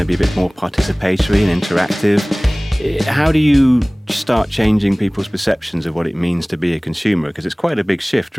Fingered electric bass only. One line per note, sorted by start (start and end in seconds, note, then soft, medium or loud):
0.00 0.18 G1 loud
0.23 0.42 G#1 loud
0.79 0.97 G#1 loud
1.20 1.31 G#1 loud
1.33 1.52 G#1 loud
2.44 2.67 G#1 loud
2.85 2.96 G#1 medium
2.99 3.26 G#2 loud
3.26 3.82 D#2 medium
3.82 4.27 G#2 medium
4.37 4.60 G1 loud
4.65 4.87 G#1 loud
5.05 5.17 G#1 medium
5.18 5.42 G#2 loud
5.47 5.70 D#2 medium
5.75 5.98 G#2 loud
6.02 6.48 D#2 medium
6.58 6.81 G1 medium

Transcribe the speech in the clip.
to be a bit more participatory and interactive. How do you start changing people's perceptions of what it means to be a consumer? Because it's quite a big shift,